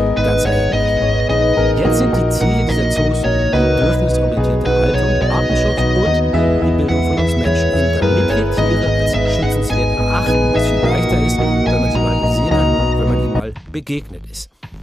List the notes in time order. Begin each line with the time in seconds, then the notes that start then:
Already playing: G#1 G#2 G#3 B3 D#4 G#4 B4 D#5
0.16 G#1 G#2 D#3 G#3 B3 D#4 B4 D#5
0.44 G#1 G#3 B3 D#4 G#4 B4 C#5 F#5
0.72 G#1 G#3 B3 D#4 G#4 B4 D#5
1.00 G#1 G#3 B3 D#4 G#4 B4 C#5
1.28 A#1 G#2 D#3 G#3 B3 D#4 G#4 B4 D#5
1.56 A1 G#3 B3 D#4 G#4 A#4
1.84 A#1 A#2 D#3 A#3 D#4 F#4 A#4 D#5
2.12 A#1 A#3 D#4 F#4 A#4
2.40 A#1 A#2 D#3 A#3 D#4 F#4 A#4 F#5
2.68 A#1 A#3 D#4 F#4 A#4 D#5
2.96 A#1 A#3 D#4 F#4 A#4 D#5
3.24 A#1 A#3 D#4 F#4 A#4 C#5 D#5
3.52 C#2 A#2 D#3 A#3 D#4 F#4 A#4 B4 D#5
3.80 B1 B2 F#3 B3 D#4 F#4 B4 D#5
4.08 B2 D#3 F#3 B3 D#4 B4
4.36 B1 F#3 B3 D#4 F#4 G#4 B4
4.65 B1 B2 D#3 F#3 B3 D#4 F#4 B4 F#5
4.92 B1 F#3 B3 D#4 F#4 G#4 B4 C#5
5.21 B1 F#3 B3 D#4 F#4 B4 D#5
5.49 B1 F#3 B3 D#4 F#4 B4 C#5
5.77 B1 B2 D#3 F#3 B3 D#4 F#4 B4 D#5
6.05 D#2 F#3 B3 D#4 F#4 B4 D#5
6.33 E2 E3 G#3 B3 E4 G#4 B4 E5
6.61 E2 B3 E4 G#4 B4 E5
6.89 E2 E3 G#3 B3 E4 G#4 B4 E5 F#5
7.17 E2 B3 E4 G#4 B4 E5
7.44 E2 G#3 B3 E4 G#4 B4 C#5 E5
7.72 E2 B3 E4 G#4 B4 E5
7.76 B3
8.01 F#2 E3 G#3 B3 E4 G#4 A#4 B4
8.29 G1 B3 E4 G#4 B4 C#5
8.57 G#1 G#2 D#3 G#3 B3 D#4 G#4 B4 D#5
8.85 G#1 G#3 B3 D#4 G#4 B4 D#5
9.13 G#1 G#2 D#3 G#3 B3 D#4 G#4 B4 D#5 E5
9.41 G#1 G#3 B3 D#4 G#4 B4 D#5 F#5
9.69 G#1 G#3 B3 D#4 G#4 B4 D#5 G#5
9.97 G#1 G#3 B3 D#4 G#4 B4 D#5
10.26 A#1 G#2 D#3 G#3 B3 D#4 G#4 B4 G#5
10.53 A1 G#3 B3 D#4 G#4 B4 D#5 E5
10.82 A#1 A#2 D#3 A#3 D#4 F#4 A#4 D#5 F#5
11.09 A#1 A#3 D#4 F#4 A#4 D#5
11.38 A#1 A#2 D#3 A#3 D#4 F#4 A#4 D#5
11.66 A#1 A#3 D#4 F#4 A#4 D#5 G#5
11.94 A#1 A#3 D#4 F#4 A#4 D#5 A#5
12.22 A#1 A#3 D#4 F#4 A#4 D#5
12.50 C#2 A#2 D#3 A#3 D#4 F#4 A#4 D#5 A#5
12.78 B1 B2 F#3 B3 D#4 F#4 B4 D#5
13.06 B2 D#3 F#3 B3 D#4 B4
13.34 B1 B3 D#4 F#4 B4 D#5